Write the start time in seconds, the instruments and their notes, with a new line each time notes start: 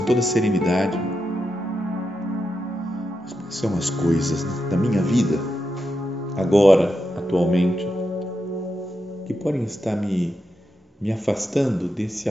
Already playing: analog synth pad F#3 A3 C#4
0.07 nylon-string guitar F#4
0.61 nylon-string guitar A4
0.92 nylon-string guitar F4
3.16 analog synth pad C#3 C#4 F4 G#4
6.56 analog synth pad F#3 F#4 A4 C#5